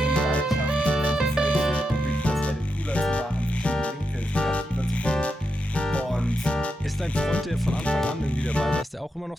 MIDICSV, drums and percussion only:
0, 0, Header, 1, 2, 480
1, 0, Start_track
1, 0, Key_signature, -2, "minor"
1, 0, Tempo, 349854
1, 1655, Time_signature, 4, 2, 24, 8
1, 12112, End_track
2, 0, Start_track
2, 0, Title_t, "Drums"
2, 217, Note_on_c, 9, 73, 72
2, 220, Note_on_c, 9, 63, 87
2, 355, Note_off_c, 9, 73, 0
2, 357, Note_off_c, 9, 63, 0
2, 457, Note_on_c, 9, 73, 70
2, 594, Note_off_c, 9, 73, 0
2, 698, Note_on_c, 9, 63, 35
2, 698, Note_on_c, 9, 64, 93
2, 702, Note_on_c, 9, 74, 73
2, 835, Note_off_c, 9, 63, 0
2, 835, Note_off_c, 9, 64, 0
2, 839, Note_off_c, 9, 74, 0
2, 1174, Note_on_c, 9, 63, 80
2, 1182, Note_on_c, 9, 73, 75
2, 1311, Note_off_c, 9, 63, 0
2, 1319, Note_off_c, 9, 73, 0
2, 1423, Note_on_c, 9, 73, 82
2, 1560, Note_off_c, 9, 73, 0
2, 1650, Note_on_c, 9, 63, 38
2, 1650, Note_on_c, 9, 64, 73
2, 1652, Note_on_c, 9, 74, 79
2, 1788, Note_off_c, 9, 63, 0
2, 1788, Note_off_c, 9, 64, 0
2, 1789, Note_off_c, 9, 74, 0
2, 2124, Note_on_c, 9, 63, 98
2, 2136, Note_on_c, 9, 73, 68
2, 2262, Note_off_c, 9, 63, 0
2, 2274, Note_off_c, 9, 73, 0
2, 2374, Note_on_c, 9, 73, 66
2, 2511, Note_off_c, 9, 73, 0
2, 2604, Note_on_c, 9, 63, 39
2, 2604, Note_on_c, 9, 64, 84
2, 2610, Note_on_c, 9, 74, 74
2, 2742, Note_off_c, 9, 63, 0
2, 2742, Note_off_c, 9, 64, 0
2, 2747, Note_off_c, 9, 74, 0
2, 3081, Note_on_c, 9, 63, 81
2, 3081, Note_on_c, 9, 64, 74
2, 3090, Note_on_c, 9, 73, 67
2, 3218, Note_off_c, 9, 63, 0
2, 3218, Note_off_c, 9, 64, 0
2, 3227, Note_off_c, 9, 73, 0
2, 3326, Note_on_c, 9, 73, 69
2, 3463, Note_off_c, 9, 73, 0
2, 3569, Note_on_c, 9, 74, 69
2, 3706, Note_off_c, 9, 74, 0
2, 4045, Note_on_c, 9, 63, 71
2, 4049, Note_on_c, 9, 73, 64
2, 4182, Note_off_c, 9, 63, 0
2, 4186, Note_off_c, 9, 73, 0
2, 4294, Note_on_c, 9, 73, 59
2, 4431, Note_off_c, 9, 73, 0
2, 4537, Note_on_c, 9, 74, 66
2, 4674, Note_off_c, 9, 74, 0
2, 5004, Note_on_c, 9, 63, 81
2, 5013, Note_on_c, 9, 73, 70
2, 5141, Note_off_c, 9, 63, 0
2, 5150, Note_off_c, 9, 73, 0
2, 5258, Note_on_c, 9, 73, 66
2, 5395, Note_off_c, 9, 73, 0
2, 5495, Note_on_c, 9, 74, 70
2, 5632, Note_off_c, 9, 74, 0
2, 5970, Note_on_c, 9, 63, 80
2, 5980, Note_on_c, 9, 73, 61
2, 6107, Note_off_c, 9, 63, 0
2, 6118, Note_off_c, 9, 73, 0
2, 6221, Note_on_c, 9, 73, 62
2, 6358, Note_off_c, 9, 73, 0
2, 6461, Note_on_c, 9, 74, 68
2, 6598, Note_off_c, 9, 74, 0
2, 6924, Note_on_c, 9, 63, 75
2, 6935, Note_on_c, 9, 73, 67
2, 7061, Note_off_c, 9, 63, 0
2, 7073, Note_off_c, 9, 73, 0
2, 7173, Note_on_c, 9, 73, 69
2, 7310, Note_off_c, 9, 73, 0
2, 7415, Note_on_c, 9, 74, 73
2, 7552, Note_off_c, 9, 74, 0
2, 7892, Note_on_c, 9, 63, 71
2, 7894, Note_on_c, 9, 73, 62
2, 8029, Note_off_c, 9, 63, 0
2, 8031, Note_off_c, 9, 73, 0
2, 8133, Note_on_c, 9, 63, 71
2, 8144, Note_on_c, 9, 73, 58
2, 8270, Note_off_c, 9, 63, 0
2, 8282, Note_off_c, 9, 73, 0
2, 8384, Note_on_c, 9, 74, 64
2, 8521, Note_off_c, 9, 74, 0
2, 8854, Note_on_c, 9, 63, 75
2, 8866, Note_on_c, 9, 73, 64
2, 8991, Note_off_c, 9, 63, 0
2, 9003, Note_off_c, 9, 73, 0
2, 9102, Note_on_c, 9, 73, 72
2, 9240, Note_off_c, 9, 73, 0
2, 9334, Note_on_c, 9, 74, 72
2, 9471, Note_off_c, 9, 74, 0
2, 9808, Note_on_c, 9, 63, 75
2, 9817, Note_on_c, 9, 73, 67
2, 9945, Note_off_c, 9, 63, 0
2, 9954, Note_off_c, 9, 73, 0
2, 10047, Note_on_c, 9, 63, 70
2, 10059, Note_on_c, 9, 73, 59
2, 10184, Note_off_c, 9, 63, 0
2, 10197, Note_off_c, 9, 73, 0
2, 10299, Note_on_c, 9, 74, 62
2, 10436, Note_off_c, 9, 74, 0
2, 10532, Note_on_c, 9, 63, 91
2, 10670, Note_off_c, 9, 63, 0
2, 10693, Note_on_c, 9, 63, 62
2, 10777, Note_on_c, 9, 73, 70
2, 10830, Note_off_c, 9, 63, 0
2, 10914, Note_off_c, 9, 73, 0
2, 11020, Note_on_c, 9, 64, 83
2, 11024, Note_on_c, 9, 73, 67
2, 11157, Note_off_c, 9, 64, 0
2, 11161, Note_off_c, 9, 73, 0
2, 11262, Note_on_c, 9, 74, 76
2, 11399, Note_off_c, 9, 74, 0
2, 11735, Note_on_c, 9, 63, 74
2, 11740, Note_on_c, 9, 73, 65
2, 11872, Note_off_c, 9, 63, 0
2, 11877, Note_off_c, 9, 73, 0
2, 11966, Note_on_c, 9, 63, 70
2, 11973, Note_on_c, 9, 73, 59
2, 12103, Note_off_c, 9, 63, 0
2, 12110, Note_off_c, 9, 73, 0
2, 12112, End_track
0, 0, End_of_file